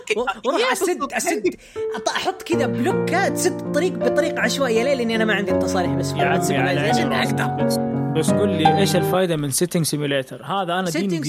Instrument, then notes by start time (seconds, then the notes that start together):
felt piano
1.76 A4
2.52 A#2 A#4
2.90 F3 A#4
3.28 D4
3.65 F3
4.01 F4 D5
4.40 F3
4.76 F4
5.15 F3
5.48 F#2 C#5
5.86 C#3
6.19 F#3 F5
6.57 C#3
6.90 A#3 F#5
7.25 C#3
7.59 A#3 C#5
7.93 C#3
8.28 G2 D#5
8.64 D#3 G5
8.99 G3